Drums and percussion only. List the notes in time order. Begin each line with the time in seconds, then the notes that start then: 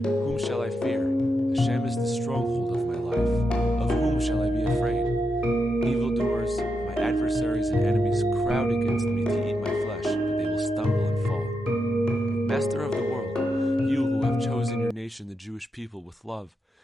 0.04 kendang high
0.24 kendang slap
0.43 kendang slap, kendang high
0.82 kendang slap, kendang high
1.20 kendang slap, kendang low
1.39 kendang slap
1.58 kendang slap, kendang low
1.77 kendang slap
2.35 kendang slap, kendang low
2.55 kendang low
2.74 kendang high
2.94 kendang high
3.13 kendang high
3.33 kendang slap
3.51 kendang slap, kendang high
3.90 kendang slap, kendang high
4.29 kendang slap
4.48 kendang slap
4.67 kendang slap, kendang low
4.87 kendang slap
5.06 kendang low
5.44 kendang slap, kendang low
5.83 kendang slap, kendang high, kendang low
6.01 kendang slap
6.21 kendang high
6.39 kendang slap
6.58 kendang slap, kendang high
6.97 kendang slap, kendang high
7.35 kendang slap, kendang low
7.55 kendang slap
7.73 kendang slap, kendang low
7.92 kendang slap
8.50 kendang slap, kendang low
8.88 kendang slap, kendang high, kendang low
9.08 kendang slap
9.26 kendang high
9.46 kendang slap
9.66 kendang slap, kendang high
10.05 kendang slap, kendang high
10.45 kendang slap
10.65 kendang slap
10.84 kendang slap, kendang low
11.05 kendang slap
11.25 kendang low
11.66 kendang slap, kendang low
12.07 kendang slap, kendang high, kendang low
12.28 kendang slap
12.49 kendang high
12.71 kendang slap
12.92 kendang slap, kendang high
13.36 kendang slap, kendang high
13.79 kendang slap, kendang low
14.00 kendang slap
14.22 kendang slap, kendang low